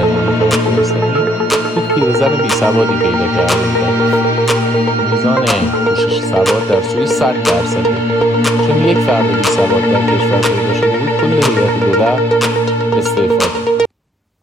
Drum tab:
CP |--x---x-|--x---x-|--x---x-|--x---x-|

CP |--x---x-|--x---x-|--x---x-|